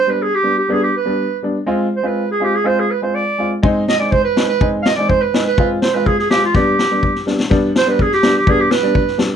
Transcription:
0.00 clarinet C5
0.07 upright piano G3 B3 D4, clarinet B4
0.22 clarinet G#4
0.35 clarinet G4
0.43 upright piano G3 B3 D4
0.58 clarinet G4
0.69 upright piano G3 B3 D4, clarinet G#4
0.83 clarinet G4
0.97 clarinet B4
1.05 upright piano G3 B3 D4
1.42 upright piano G3 B3 D4
1.66 upright piano G#3 C4 F4
1.96 clarinet C5
2.03 upright piano G#3 C4 F4, clarinet B4
2.31 clarinet G#4
2.40 upright piano G#3 C4 F4, clarinet G4
2.54 clarinet G#4
2.64 upright piano G#3 C4 F4, clarinet C5
2.80 clarinet G#4
2.91 clarinet B4
3.02 upright piano G#3 C4 F4, clarinet C5
3.15 clarinet D5
3.38 upright piano G#3 C4 F4
3.63 upright piano G#3 C4 D#4, kick
3.88 clarinet D#5, snare
3.99 upright piano G#3 C4 D#4, clarinet D5
4.11 clarinet C5, kick
4.24 clarinet B4
4.36 upright piano G#3 C4 D#4, snare
4.48 clarinet B4
4.61 upright piano G#3 C4 D#4, kick
4.82 clarinet D#5 F5, snare
4.96 upright piano G#3 C4 D#4, clarinet D5, snare
5.09 clarinet C5, kick
5.22 clarinet B4
5.34 upright piano G#3 C4 D#4, snare
5.46 clarinet B4
5.58 upright piano G#3 C4 F4, kick
5.82 clarinet C5, snare
5.94 upright piano G#3 C4 F4, clarinet B4
6.06 clarinet G#4, kick
6.19 clarinet G#4, snare
6.30 upright piano G#3 C4 F4, clarinet G4, snare
6.45 clarinet F4
6.55 upright piano G3 B3 D4, clarinet G4, kick, snare
6.79 snare
6.91 upright piano G3 B3 D4
7.03 kick
7.15 snare
7.26 upright piano G3 B3 D4, snare
7.40 snare
7.50 upright piano G3 B3 D4, kick, snare
7.76 clarinet C5, snare
7.86 upright piano G3 B3 D4, clarinet B4
7.99 clarinet G#4, kick
8.12 clarinet G4, snare
8.23 upright piano G3 B3 D4, snare
8.37 clarinet G4
8.47 upright piano G3 B3 D4, clarinet G#4, kick
8.60 clarinet G4
8.71 clarinet B4, snare
8.82 upright piano G3 B3 D4, snare
8.95 kick
9.08 snare
9.18 upright piano G3 B3 D4, snare

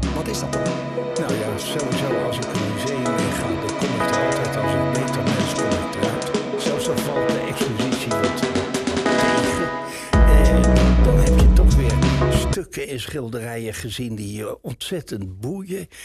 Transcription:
0.03 wobble bass C#2, string section C#3 B3 E4 D#5, snare, closed hi-hat
0.21 wobble bass C#2
0.34 shaker
0.53 tine electric piano E4 G#4 B4 D#5, closed hi-hat
0.66 snare, closed hi-hat
0.84 wobble bass C#2
0.97 synth pluck B4
1.16 synth pluck B4, closed hi-hat
1.29 synth pluck G#4, snare, closed hi-hat
1.48 wobble bass C#2, synth pluck G#4
1.60 shaker
1.79 cross-stick, closed hi-hat
1.91 wobble bass C2, snare, closed hi-hat
2.11 wobble bass C#2, tine electric piano E4 G#4 B4 D#5, synth pluck F#4
2.42 wobble bass C#2, cross-stick, closed hi-hat
2.55 snare, closed hi-hat
2.87 shaker
3.05 tine electric piano E4 G#4 B4 E5, closed hi-hat
3.18 wobble bass C#2, snare, closed hi-hat
3.50 wobble bass C#2, synth pluck E4
3.69 cross-stick, closed hi-hat
3.82 snare, closed hi-hat
4.00 wobble bass E2, tine electric piano E4 G#4 B4 D#5, cross-stick
4.13 tine electric piano E4 G#4 B4 D#5, shaker
4.32 closed hi-hat
4.45 closed hi-hat
4.63 tine electric piano E4 G#4 B4 D#5
4.95 wobble bass B1, cross-stick, closed hi-hat
5.08 wobble bass C#2, closed hi-hat
5.27 wobble bass C#2, snare
5.40 snare, shaker
5.43 shaker
5.46 shaker
5.49 shaker
5.55 tine electric piano E4 G#4 B4 D#5, closed hi-hat, shaker
5.72 snare, closed hi-hat
5.90 wobble bass C#2
6.02 synth pluck B4, snare
6.21 synth pluck B4, closed hi-hat
6.34 synth pluck G#4, snare, closed hi-hat
6.53 wobble bass C#2, synth pluck G#4
6.66 synth pluck B4, snare, shaker
6.85 synth pluck B4, closed hi-hat
6.98 snare, closed hi-hat
7.16 wobble bass C#2, tine electric piano E4 G#4 B4 D#5, synth pluck B4
7.29 snare
7.48 wobble bass C#2
7.61 synth pluck G#4, snare, closed hi-hat
7.79 synth pluck G#4, snare
7.92 snare, shaker
8.11 tine electric piano E4 G#4 B4 E5, closed hi-hat
8.24 wobble bass C#2, snare
8.43 snare
8.55 wobble bass C#2, snare
8.74 snare, closed hi-hat
8.87 snare, closed hi-hat
8.97 snare
9.06 tine electric piano E4 G#4 B4 D#5, snare
9.09 snare
9.12 snare
9.15 tine electric piano E4 G#4 B4 D#5, snare
9.18 snare, shaker
9.23 snare
9.28 snare
9.33 snare
9.37 wobble bass E2, snare, closed hi-hat
9.40 snare
9.44 snare
9.47 snare
10.13 wobble bass C#2, string section C#3 B3 E4 D#5, tine electric piano E4 G#4 B4 D#5, kick, closed hi-hat
10.32 wobble bass B1
10.45 shaker
10.64 tine electric piano E4 G#4 B4 D#5, closed hi-hat
10.76 snare, closed hi-hat
11.08 synth pluck B4
11.27 wobble bass B1, synth pluck B4, closed hi-hat
11.39 synth pluck G#4, kick, closed hi-hat
11.59 synth pluck G#4
11.71 fingered electric bass C#2, shaker
11.90 cross-stick, closed hi-hat
12.02 snare, closed hi-hat
12.21 tine electric piano E4 G#4 B4 D#5, synth pluck F#4
12.34 fingered electric bass C#2

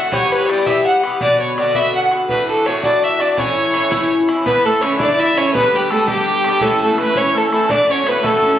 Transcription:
Already playing: bouzouki D3 A3 F#4, fiddle F#5, flute F#5
0.11 bouzouki G2 E3 B3 G4, fiddle C#5, flute C#5, bodhran
0.32 fiddle B4
0.45 bouzouki G2, fiddle C#5, flute D5
0.49 bouzouki E3 B3 G4, fiddle D5, bodhran
0.66 bouzouki G2 E3 B3 G4, fiddle E5, flute E5, bodhran
0.77 bodhran
0.85 flute F#5, fiddle F#5
1.04 bouzouki E3 B3 G4, bodhran
1.21 bouzouki B2 D3 B3 F#4, fiddle D5, flute D5, bodhran
1.40 fiddle C#5, flute C#5
1.58 bouzouki B2 D3 B3 F#4, fiddle D5, flute D5, bodhran
1.75 bouzouki B2 D3 B3 F#4, fiddle E5, flute E5, bodhran
1.95 fiddle F#5, flute F#5
2.11 bouzouki D3 B3 F#4, bodhran
2.29 bouzouki A2 E3 D4 F#4, flute B4, fiddle B4, bodhran
2.49 fiddle A4
2.66 bouzouki A2 E3 D4 F#4, fiddle C#5, flute C#5, bodhran
2.83 bouzouki A2 E3 D4 F#4, flute D5, fiddle D5, bodhran
2.94 bodhran
3.03 flute E5, fiddle E5
3.19 bouzouki E3 D4 F#4, flute D5, fiddle D5, bodhran
3.37 bouzouki A2 E3 C#4 E4, flute C#5, fiddle C#5, bodhran
3.74 bouzouki A2 E3 C#4 E4, bodhran
3.91 bouzouki A2 E3 C#4 E4, bodhran
4.01 bodhran
4.28 bouzouki E3 C#4 E4, bodhran
4.45 bouzouki A2 D3 A3 E4, viola B3, flute B4, fiddle B4, bodhran
4.65 viola A3, fiddle A4, flute A4
4.81 bouzouki A2 D3 A3 E4, viola C#4, fiddle C#5, flute C#5, bodhran
4.99 bouzouki A2 D3 A3 E4, viola D4, fiddle D5, flute D5, bodhran
5.09 bodhran
5.19 viola E4, fiddle E5
5.36 bouzouki D3 A3 E4, viola C#4, flute C#5, fiddle C#5, bodhran
5.54 bouzouki G2 D3 B3 D4, viola B3, flute B4, fiddle B4, bodhran
5.73 viola G3, fiddle G4
5.90 bouzouki G2 D3 B3 D4, viola A3, flute A4, fiddle A4, bodhran
6.07 bouzouki G2 D3 B3 D4, viola G3, flute G4, fiddle G4, bodhran
6.17 bodhran
6.44 bouzouki D3 B3 D4, bodhran
6.61 bouzouki A2 E3 C#4 E4, viola A3, flute A4, fiddle A4, bodhran
6.80 viola A3, flute A4, fiddle A4
6.92 viola B3
6.98 bouzouki A2 E3 C#4 E4, flute B4, fiddle B4, bodhran
7.04 viola A3
7.14 bouzouki A2 E3 C#4 E4, viola C#4, flute C#5, fiddle C#5, bodhran
7.26 bodhran
7.35 viola A3, flute A4, fiddle A4
7.50 viola A3, bouzouki C#4 E4, flute A4, fiddle A4, bodhran
7.55 bouzouki E3
7.69 bouzouki A2 D3 A3 F#4, viola D4, flute D5, fiddle D5, bodhran
7.89 viola C#4, flute C#5, fiddle C#5
8.06 bouzouki A2 D3 A3 F#4, viola B3, fiddle B4, bodhran
8.23 bouzouki A2 D3 A3 F#4, viola A3, flute A4, fiddle A4, bodhran
8.34 bodhran
8.44 viola C#4

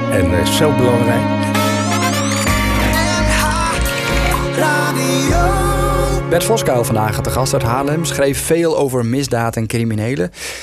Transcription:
Already playing: cello A#2, violin C#4 C#5, viola C#4
0.31 cello G#2, violin D#4 D#5
1.87 violin F4 F5
2.15 violin C#4 C#5
2.46 viola C4, violin D#4 D#5
3.71 cello C#3, viola F3, violin C#4 C#5

